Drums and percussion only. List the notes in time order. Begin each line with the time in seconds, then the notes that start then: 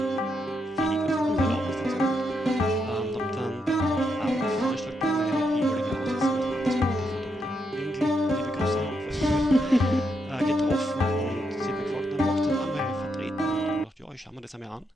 0.18 tabla na
0.78 tabla na
1.38 tabla na, tabla ge
1.69 tabla te
2.00 tabla na
2.60 tabla na, tabla ge
3.20 tabla na
3.80 tabla na, tabla ge
4.41 tabla na
5.01 tabla na
5.32 tabla na
5.62 tabla te
5.76 tabla te
5.92 tabla ke
6.07 tabla te
6.21 tabla na
6.82 tabla na, tabla ge
7.42 tabla na
8.02 tabla te
8.31 tabla ke
8.61 tabla na, tabla ge
9.21 tabla te
9.51 tabla ke
9.80 tabla na, tabla ge
10.40 tabla te
10.71 tabla ke
11.00 tabla na, tabla ge
11.60 tabla na
12.20 tabla na, tabla ge
12.79 tabla na
13.38 tabla na
13.69 tabla na